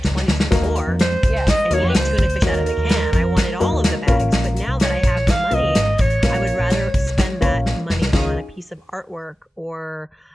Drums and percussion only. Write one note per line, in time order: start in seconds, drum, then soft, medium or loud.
0.05 snare medium
0.17 snare medium
0.28 snare loud
0.40 snare loud
0.52 kick loud
0.52 snare loud
0.52 closed hi-hat loud
0.64 closed hi-hat soft
0.76 closed hi-hat medium
0.99 snare loud
0.99 closed hi-hat medium
1.23 kick loud
1.23 closed hi-hat medium
1.36 snare soft
1.47 kick medium
1.47 snare loud
1.47 closed hi-hat loud
1.71 closed hi-hat medium
1.95 snare loud
1.95 closed hi-hat loud
2.18 kick loud
2.18 closed hi-hat medium
2.30 closed hi-hat soft
2.42 kick loud
2.42 snare loud
2.42 closed hi-hat loud
2.54 closed hi-hat medium
2.66 closed hi-hat medium
2.89 snare loud
2.89 closed hi-hat medium
3.13 kick medium
3.13 closed hi-hat medium
3.37 kick medium
3.37 snare loud
3.37 closed hi-hat medium
3.61 closed hi-hat medium
3.84 snare loud
3.84 closed hi-hat loud
4.08 kick loud
4.08 closed hi-hat medium
4.20 closed hi-hat soft
4.32 snare loud
4.32 closed hi-hat medium
4.44 closed hi-hat soft
4.56 closed hi-hat medium
4.80 snare loud
4.80 closed hi-hat medium
5.03 kick medium
5.03 closed hi-hat medium
5.16 snare soft
5.27 kick medium
5.27 snare medium
5.27 closed hi-hat medium
5.51 closed hi-hat medium
5.75 snare loud
5.75 closed hi-hat loud
5.98 kick medium
5.98 closed hi-hat medium
6.10 closed hi-hat soft
6.23 kick loud
6.23 snare loud
6.23 closed hi-hat loud
6.34 closed hi-hat soft
6.47 closed hi-hat medium
6.70 snare loud
6.70 closed hi-hat medium
6.94 kick loud
6.94 closed hi-hat medium
7.07 snare soft
7.18 kick medium
7.18 snare loud
7.18 closed hi-hat loud
7.42 kick medium
7.42 closed hi-hat medium
7.66 snare medium
7.90 snare medium
8.02 snare medium
8.13 kick loud
8.13 snare medium
8.13 crash medium